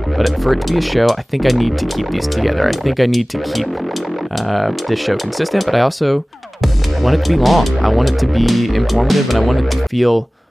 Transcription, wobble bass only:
X:1
M:4/4
L:1/16
Q:1/4=146
K:Dphr
V:1 name="Wobble bass" clef=bass
D,,3 F,,,6 z4 F,,,3 | D,, F,,,4 D,,6 D,, z4 | D,,3 F,,,6 z4 F,,,3 | D,, F,,,4 D,,3 z8 |
D,, E,,, D,,4 D,, F,,,3 C,,6 | D,, E,,, z2 A,,,4 z2 C,,6 |]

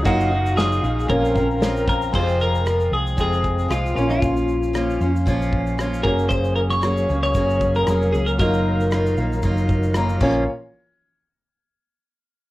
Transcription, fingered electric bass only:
X:1
M:4/4
L:1/8
Q:"Swing 16ths" 1/4=115
K:Bbm
V:1 name="Fingered electric bass" clef=bass
G,,,3 B,,, B,,,4 | F,,,3 C,, F,,,2 C,, B,,, | B,,,3 F,, B,,,3 G,,,- | G,,,3 D,, G,,,2 F,,, D,, |
G,,,3 B,,, G,,,3 B,,, | z8 |]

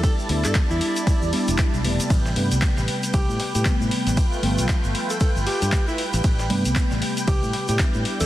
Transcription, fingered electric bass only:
X:1
M:4/4
L:1/16
Q:"Swing 16ths" 1/4=116
K:Am
V:1 name="Fingered electric bass" clef=bass
z2 D,, G,, z E,, z3 E,, z E,,, z B,,, E,,, z | A,,,2 G,, C,, z A,,, z2 C,, A,, z A,, z A,, z A,,, | z2 G,,, B,,, z G,,, z3 G,,, z G,, z3 A,,, | A,,,2 G,, C,, z A,,, z2 C,, A,, z A,, z A,, z E,, |]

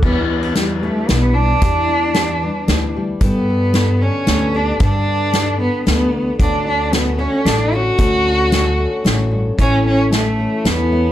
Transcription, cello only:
X:1
M:3/4
L:1/16
Q:1/4=113
K:Edor
V:1 name="Cello"
B,2 B,2 G,2 A,2 B,2 D2- | D8- D2 z2 | B,6 C4 D2 | D6 B,2 B,3 z |
D2 D2 B,2 C2 D2 F2- | F8- F2 z2 | C2 C2 A,4 B,4 |]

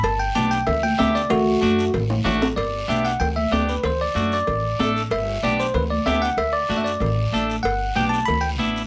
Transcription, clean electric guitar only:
X:1
M:4/4
L:1/8
Q:1/4=189
K:G
V:1 name="Clean electric guitar"
z2 [B,DG] z3 [B,DG] z | z2 [A,DF] z3 [A,DF] z | z2 [B,DG] z3 [B,DG] z | z2 [A,DF] z3 [A,DA] z |
z2 [B,DG] z3 [B,DG] z | z2 [A,DF] z3 [A,DA] z | z2 [B,DG] z3 [B,DE] z |]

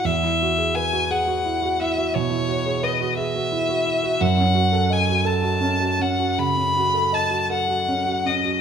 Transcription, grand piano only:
X:1
M:12/8
L:1/16
Q:3/8=57
K:F#dor
V:1 name="Grand piano"
E,, E F G B F G F E F E F B,, E F G B F G F E F E F | F,, C F A d F A F C F C F C, C F A d F A F C F C F |]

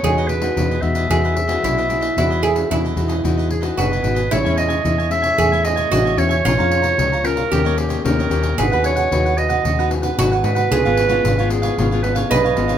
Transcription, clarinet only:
X:1
M:4/4
L:1/8
Q:1/4=112
K:E
V:1 name="Clarinet"
c B2 e4- e- | e4- e G B2 | c d2 e2 d2 c- | c3 ^A2 =G A2 |
B c2 d2 z2 B- | B3 G2 B d2 |]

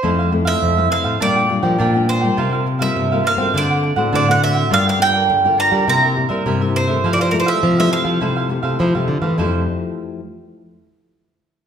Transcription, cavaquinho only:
X:1
M:4/4
L:1/16
Q:1/4=103
K:F
V:1 name="Cavaquinho"
[EAcf] [Acf] z [Acf]2 [Acf] [EAcf] [Acf] [DBdg] [Bdg] z [Bdg] [DBdg] [Bdg]2 [Bdg] | [FBcf] [Bcf] z [Bcf]2 [Bcf] [FBcf] [Bcf] [DAc^f] [Acf] z [Acf] [DAcf] [Acf]2 [Acf] | [FBdg] [Bdg] z [Bdg]2 [Bdg] [FBdg] [Bdg] [EBce] [Bce] z [Bce] [EBce] [Bce]2 [Bce] | [EAcf] [Acf] z [Acf]2 [Acf] [EAcf] [Acf] [EAcf] [Acf] z [Acf] [EAcf] [Acf]2 [Acf] |
[EAcf]2 z12 z2 |]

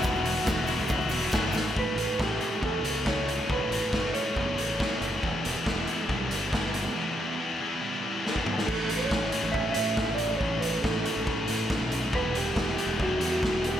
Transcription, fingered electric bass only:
X:1
M:4/4
L:1/16
Q:1/4=139
K:Amix
V:1 name="Fingered electric bass" clef=bass
E,,,4 E,,,3 C,,3 E,,,2 F,,,2 A,,,2 | A,,, z A,,, z A,,,2 z2 E,,2 C,,6 | C,, z A,,, z F,,,2 z2 F,,,2 A,,,2 z2 F,,,2 | E,,, z E,,, z E,,,2 z2 B,,,2 G,,,6 |
z16 | A,,,4 A,,,2 z A,,,3 A,,3 A,,,3 | A,,,4 A,,,2 z A,,,3 A,,3 B,,,3 | E,,,4 E,,,2 z E,,,3 E,,3 E,,,3 |]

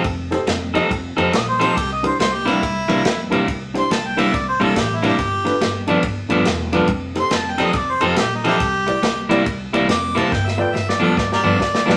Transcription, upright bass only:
X:1
M:4/4
L:1/8
Q:"Swing" 1/4=140
K:Cmix
V:1 name="Upright bass" clef=bass
F,,,2 F,,,2 F,,, F,,, B,,,2 | C,,2 C,,2 C,, C,, F,,2 | C,,2 C,,2 C,, C,, A,,,2 | G,,,2 G,,,2 G,,, G,,, E,,,2 |
F,,,2 F,,,2 F,,, F,,, B,,,2 | C,,2 C,,2 C,, C,, F,,,2 | G,,,2 G,,,2 G,,, G,,, D,,2 |]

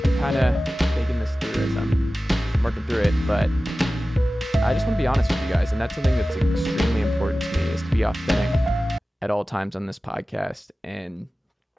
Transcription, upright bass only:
X:1
M:4/4
L:1/16
Q:"Swing 16ths" 1/4=80
K:D#phr
V:1 name="Upright bass" clef=bass
D,,3 z C,,3 z G,,,4 =A,,,2 =D,,2 | C,,3 z A,,,3 z G,,,4 C,,3 z | D,,3 z C,,3 z E,,4 B,,,2 =A,,,2 |]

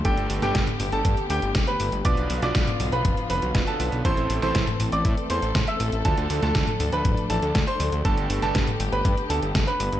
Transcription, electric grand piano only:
X:1
M:4/4
L:1/16
Q:1/4=120
K:Gmix
V:1 name="Electric grand piano"
[G,,B,DGA]3 [G,,B,DGA]2 z8 z3 | [B,,B,DFB]3 [B,,B,DFB]2 z6 z [B,,B,DFB]2 [B,DFB]2 | [A,,A,CEA]3 [A,,A,CEA]2 z8 z3 | [D,A,DFA]3 [D,A,DFA]2 z8 z3 |
[G,,B,DGA]3 [G,,B,DGA]2 z8 z3 |]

